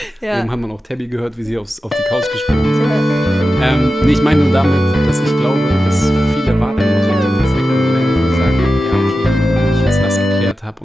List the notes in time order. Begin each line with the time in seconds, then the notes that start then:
1.92 D5
2.23 B4
2.49 D2 A3
2.53 A4
2.65 D3
2.80 A3
2.85 B4
3.10 D4
3.26 F#2
3.40 A3 A4
3.57 D2
3.71 D4
4.02 A1 A3
4.32 F#2 A3
4.64 F#4 B4
4.94 D2 A3 B4
5.09 D3
5.25 A3 A4
5.56 D4
5.70 F#2
5.86 A3
6.02 D2
6.16 D4
6.47 A1 A3
6.78 G2 A3 D5
7.09 F#4 B4
7.39 C2 E3
7.45 A4
7.54 C3
7.70 C4
8.01 E4
8.16 E2
8.32 C4
8.47 C2
8.59 E4 F#4
8.65 G4
8.92 G2 E3
9.25 A1 C4 C5
9.56 G4
9.84 G1 B3 D5
10.00 G2
10.17 B3
10.47 D4